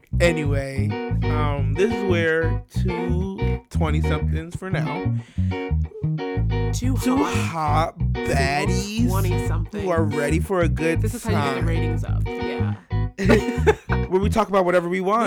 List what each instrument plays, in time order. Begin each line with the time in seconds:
0.13 fingered electric bass B1
0.25 clean electric guitar B3 F#4 A#4
0.43 fingered electric bass G#1, muted clean electric guitar stroke
0.58 muted clean electric guitar stroke
0.76 fingered electric bass G#2, muted clean electric guitar stroke
0.90 clean electric guitar B3 F#4 A#4
1.09 fingered electric bass A1, muted clean electric guitar stroke
1.22 fingered electric bass G#1, clean electric guitar B3 F#4 A#4
1.42 muted clean electric guitar stroke
1.57 fingered electric bass G#1, muted clean electric guitar stroke
1.75 clean electric guitar B3 F#4 A#4
1.90 clean electric guitar B3 F#4 A#4, muted fingered electric bass stroke
2.10 fingered electric bass G#2
2.24 muted clean electric guitar stroke
2.42 fingered electric bass G#1, clean electric guitar B3 F#4 B4
2.75 fingered electric bass B1, muted clean electric guitar stroke
2.88 clean electric guitar B3 F#4 A#4
3.06 fingered electric bass D#2, muted clean electric guitar stroke
3.20 muted clean electric guitar stroke, muted fingered electric bass stroke
3.38 fingered electric bass B1, clean electric guitar B3 F#4 A#4
3.54 muted clean electric guitar stroke
3.73 fingered electric bass E2, muted clean electric guitar stroke
3.87 fingered electric bass D#2, muted clean electric guitar stroke
4.04 clean electric guitar C#4 F#4 A#4
4.18 fingered electric bass D#2, muted clean electric guitar stroke
4.37 muted clean electric guitar stroke
4.52 muted clean electric guitar stroke, muted fingered electric bass stroke
4.71 fingered electric bass D#3, muted clean electric guitar stroke
4.85 clean electric guitar C#4 F#4 A#4
5.04 fingered electric bass A#2, muted clean electric guitar stroke
5.18 muted clean electric guitar stroke
5.38 fingered electric bass F#2
5.51 clean electric guitar C#4 F#4 A#4
5.71 fingered electric bass D#2
5.84 muted clean electric guitar stroke
6.04 fingered electric bass D#3, muted clean electric guitar stroke
6.18 clean electric guitar C#4 F#4 A#4
6.37 fingered electric bass A1
6.50 fingered electric bass G#1, clean electric guitar B3 F#4 A#4
6.69 muted clean electric guitar stroke
6.83 fingered electric bass G#1, muted clean electric guitar stroke
7.01 clean electric guitar B3 F#4 A#4
7.16 clean electric guitar B3 F#4 A#4, muted fingered electric bass stroke
7.34 fingered electric bass G#2
7.49 muted clean electric guitar stroke
7.67 fingered electric bass G#1, clean electric guitar B3 F#4 B4
8.00 fingered electric bass B1, muted clean electric guitar stroke
8.15 clean electric guitar B3 F#4 A#4
8.33 fingered electric bass D#2, muted clean electric guitar stroke
8.47 muted clean electric guitar stroke, muted fingered electric bass stroke
8.66 fingered electric bass B1, clean electric guitar B3 F#4 A#4
8.80 muted clean electric guitar stroke
8.97 fingered electric bass A1, muted clean electric guitar stroke
9.13 fingered electric bass G#1, muted clean electric guitar stroke
9.31 clean electric guitar B3 F#4 A#4
9.46 fingered electric bass G#1, muted clean electric guitar stroke
9.65 muted clean electric guitar stroke
9.79 muted fingered electric bass stroke, muted clean electric guitar stroke
9.97 fingered electric bass G#2, muted clean electric guitar stroke
10.11 clean electric guitar B3 F#4 A#4
10.29 fingered electric bass D#2, muted clean electric guitar stroke
10.44 muted clean electric guitar stroke
10.62 fingered electric bass B1
10.78 clean electric guitar B3 F#4 A#4
10.96 fingered electric bass G#1, muted clean electric guitar stroke
11.10 muted clean electric guitar stroke
11.27 fingered electric bass G#2, muted clean electric guitar stroke
11.42 clean electric guitar B3 F#4 A#4
11.60 fingered electric bass A1, muted clean electric guitar stroke
11.75 fingered electric bass G#1, clean electric guitar B3 F#4 A#4
11.93 muted clean electric guitar stroke
12.07 fingered electric bass G#1, muted clean electric guitar stroke
12.26 clean electric guitar B3 F#4 A#4
12.39 clean electric guitar B3 F#4 A#4, muted fingered electric bass stroke
12.60 fingered electric bass G#2
12.72 muted clean electric guitar stroke
12.91 fingered electric bass G#1, clean electric guitar B3 F#4 B4
13.24 fingered electric bass B1, muted clean electric guitar stroke
13.38 clean electric guitar B3 F#4 A#4
13.57 fingered electric bass D#2, muted clean electric guitar stroke
13.71 muted clean electric guitar stroke, muted fingered electric bass stroke
13.89 fingered electric bass B1, clean electric guitar B3 F#4 A#4
14.04 muted clean electric guitar stroke
14.23 fingered electric bass E2, muted clean electric guitar stroke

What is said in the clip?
Anyway, um, this is where two 20 somethings for now, Two two hot baddies twenty something. who are ready for a good This is how you get the ratings up. Yeah, Where we talk about whatever we want.